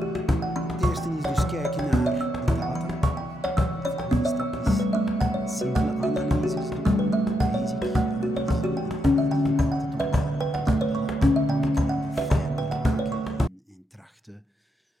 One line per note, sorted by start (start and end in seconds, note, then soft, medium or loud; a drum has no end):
0.00 0.22 E3 medium
0.00 0.27 G4 medium
0.15 0.40 F#4 medium
0.15 cajon slap soft
0.29 0.53 E3 medium
0.29 0.56 E4 medium
0.29 cajon bass medium
0.42 0.83 F#5 medium
0.42 cajon slap soft
0.56 1.29 E3 medium
0.56 0.97 B5 medium
0.70 cajon slap soft
0.83 1.10 C#6 medium
0.83 cajon bass medium
0.97 1.38 G5 medium
0.97 cajon slap soft
1.24 1.52 C#5 medium
1.24 1.66 F#5 medium
1.24 cajon slap soft
1.38 1.87 E3 medium
1.38 1.79 E6 medium
1.38 cajon bass medium
1.65 1.93 C#5 medium
1.65 2.06 B5 medium
1.79 2.20 G5 medium
1.79 cajon slap soft
1.93 2.41 B3 medium
1.93 cajon bass medium
2.06 2.34 C#5 medium
2.06 2.48 E5 medium
2.21 2.62 E6 medium
2.34 cajon slap soft
2.48 2.72 E3 medium
2.48 2.75 E4 medium
2.48 cajon bass medium
2.62 3.03 F#5 medium
2.75 3.48 E3 medium
2.75 3.16 B5 medium
2.89 cajon slap soft
3.03 3.30 C#6 medium
3.03 cajon bass medium
3.17 3.58 G5 medium
3.44 3.71 C#5 medium
3.44 3.85 F#5 medium
3.44 cajon slap soft
3.57 4.06 E3 medium
3.57 3.98 E6 medium
3.57 cajon bass medium
3.85 4.12 C#5 medium
3.85 4.26 B5 medium
3.98 4.39 G5 medium
3.98 cajon slap soft
4.11 4.60 B3 medium
4.11 cajon bass soft
4.25 4.53 C#5 medium
4.25 4.67 E5 medium
4.40 4.81 E6 medium
4.53 cajon slap soft
4.66 4.94 G3 medium
4.66 4.91 A3 medium
4.66 cajon bass soft
4.79 5.21 B4 medium
4.79 cajon slap soft
4.93 5.67 A3 medium
4.93 5.35 E5 medium
5.08 cajon slap soft
5.21 5.48 F#5 medium
5.21 cajon bass soft
5.34 5.76 C#5 medium
5.34 cajon slap soft
5.61 5.89 F#4 medium
5.61 6.03 B4 medium
5.75 6.25 A3 medium
5.75 6.17 F#5 medium
5.75 cajon bass soft
6.03 6.31 F#4 medium
6.03 6.44 E5 medium
6.16 6.58 C#5 medium
6.16 cajon slap soft
6.31 6.79 E3 medium
6.31 cajon bass soft
6.43 6.71 F#4 medium
6.43 6.85 G4 medium
6.57 6.99 G5 medium
6.72 cajon slap soft
6.85 7.13 G3 medium
6.85 7.10 A3 medium
6.85 cajon bass soft
6.99 7.40 B4 medium
6.99 cajon slap soft
7.12 7.85 A3 medium
7.12 7.54 E5 medium
7.27 cajon slap soft
7.40 7.68 F#5 medium
7.40 cajon bass soft
7.54 7.95 C#5 medium
7.54 cajon slap soft
7.82 8.09 F#4 medium
7.82 8.22 B4 medium
7.82 cajon slap soft
7.95 8.43 A3 medium
7.95 8.36 F#5 medium
7.95 cajon bass soft
8.23 8.50 F#4 medium
8.36 8.77 C#5 medium
8.36 cajon slap soft
8.48 8.97 E3 medium
8.48 cajon bass soft
8.64 8.91 F#4 medium
8.64 9.04 G4 medium
8.77 9.18 G5 medium
8.91 cajon slap soft
9.04 9.28 D3 medium
9.04 9.32 C#4 medium
9.04 cajon bass soft
9.18 9.59 E5 medium
9.18 cajon slap soft
9.31 10.04 D3 medium
9.31 9.72 G5 medium
9.45 cajon slap soft
9.59 9.86 B5 medium
9.59 cajon bass soft
9.72 10.13 F#5 medium
9.72 cajon slap soft
9.99 10.27 B4 medium
9.99 10.40 E5 medium
9.99 cajon slap soft
10.13 10.61 D3 medium
10.13 10.54 B5 medium
10.13 cajon bass medium
10.40 10.68 B4 medium
10.40 10.81 G5 medium
10.54 10.95 F#5 medium
10.54 cajon slap soft
10.67 11.16 A3 medium
10.67 cajon bass medium
10.81 11.08 B4 medium
10.81 11.22 C#5 medium
10.95 11.36 C#6 medium
11.09 cajon slap soft
11.22 11.46 D3 medium
11.22 11.50 C#4 medium
11.22 cajon bass medium
11.36 11.77 E5 medium
11.49 12.21 D3 medium
11.49 11.90 G5 medium
11.63 cajon slap soft
11.77 12.04 B5 medium
11.77 cajon bass medium
11.77 cajon slap soft
11.89 12.31 F#5 medium
11.89 cajon slap soft
12.05 cajon slap soft
12.17 12.45 B4 medium
12.17 12.58 E5 medium
12.17 cajon slap soft
12.30 12.79 D3 medium
12.30 12.71 B5 medium
12.30 cajon bass medium
12.45 cajon slap soft
12.58 12.85 B4 medium
12.58 12.99 G5 medium
12.58 cajon slap soft
12.71 13.12 F#5 medium
12.71 cajon slap soft
12.85 13.34 A3 medium
12.85 cajon bass medium
12.99 13.26 B4 medium
12.99 13.40 C#5 medium
13.12 13.47 C#6 medium
13.27 cajon slap soft
13.40 13.47 E3 medium
13.40 13.47 E4 medium
13.40 cajon bass medium